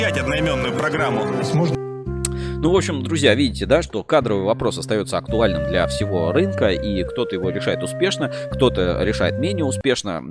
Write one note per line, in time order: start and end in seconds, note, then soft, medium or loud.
0.00 0.27 G2 loud
0.00 0.28 D5 loud
0.26 0.60 C2 medium
0.26 0.65 C5 loud
0.63 0.99 A#4 medium
0.97 2.01 C3 medium
0.97 1.34 G#4 medium
1.32 2.04 G4 medium
2.05 2.73 C2 loud
2.05 3.09 F4 medium
2.77 3.50 G2 loud
3.50 3.83 C2 medium
4.21 5.24 C3 medium
5.28 5.96 C2 medium
5.28 6.03 D5 loud
6.00 6.72 G2 loud
6.00 6.38 D#5 medium
6.37 6.73 D5 loud
6.71 7.05 C2 medium
6.71 7.08 C5 medium
7.06 7.45 A#4 medium
7.43 8.46 C3 loud
7.43 8.14 D#5 medium
8.14 8.25 D#5 medium
8.25 8.53 D5 medium
8.51 9.18 C2 medium
8.51 9.81 C5 medium
9.23 9.81 G2 loud